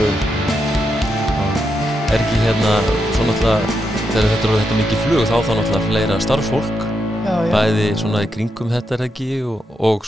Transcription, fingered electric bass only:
Already playing: D2
0.21 D2
0.47 D2
1.02 A2
1.28 D2
1.54 D2
1.81 D3
2.08 A1
2.61 A1
2.88 A1
3.15 A1
3.42 A1
3.69 A1
3.95 A1
4.21 A1

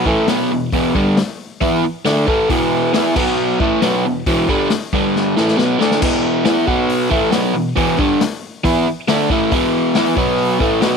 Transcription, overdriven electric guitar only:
0.06 A2 E3 A3
0.28 B2 F#3 B3
0.51 E2 B2
0.73 E2 B2 E3
0.95 G2 D3 G3
1.61 E3 B3 E4
1.84 muted overdriven electric guitar stroke
2.05 D3 A3 D4
2.27 A2 E3 A3
2.50 E2 B2 E3
2.94 E3 B3 E4
3.16 B2 F#3 B3
3.60 A2 E3 A3
3.81 B2 F#3 B3
4.04 E2 B2
4.27 E2 B2 E3
4.49 G2 D3 G3
4.93 G2 D3 G3
5.37 A2 E3 A3
5.58 B2 F#3 B3
5.79 D3 A3 D4
6.01 E2 B2 E3
6.46 E3 B3 E4
6.67 B2 F#3 B3
7.11 A2 E3 A3
7.32 B2 F#3 B3
7.55 E2 B2
7.76 E2 B2 E3
7.98 G2 D3 G3
8.64 E3 B3 E4
8.87 muted overdriven electric guitar stroke
9.08 D3 A3 D4
9.30 A2 E3 A3
9.52 E2 B2 E3
9.96 E3 B3 E4
10.16 B2 F#3 B3
10.60 A2 E3 A3
10.81 B2 F#3 B3

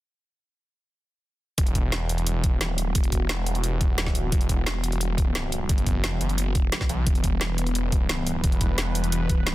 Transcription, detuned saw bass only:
1.58 E1
2.54 D#1
2.81 D1
2.95 E1
3.91 D#1
4.18 D1
4.32 E1
5.69 F#1
6.21 F#1
6.55 E1
6.89 B1
7.07 E1
8.44 E1

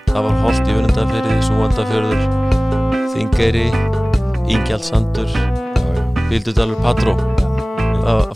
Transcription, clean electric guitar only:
0.48 C4 E4 G4 C5
1.10 muted clean electric guitar stroke
1.29 C4 E4 G4 C5
2.11 C4 E4 G4 C5
2.92 C4 E4 G4 C5
3.13 muted clean electric guitar stroke
3.73 B3 D4 G4 B4
4.34 muted clean electric guitar stroke
4.54 B3 D4 G4 B4
5.35 B3 D4 G4 B4
6.16 B3 D4 G4 B4
6.37 muted clean electric guitar stroke
6.97 A3 E4 G4 C5
7.58 muted clean electric guitar stroke
7.78 A3 E4 G4 C5

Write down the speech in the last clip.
var holdt í önundafyrði, Súvandafjörður Þingeyri Ingjaldssandur Bíldudalur Padró að